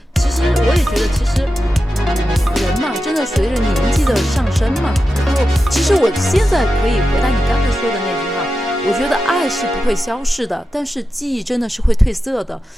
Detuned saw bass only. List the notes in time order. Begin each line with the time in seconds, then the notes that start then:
0.16 B1
0.76 F#1
1.16 F#1
1.56 G#1
2.36 F#1
3.36 F#1
3.96 C#2
4.36 F#2
4.76 C#2
5.56 C#2
6.16 F#2
6.36 F#1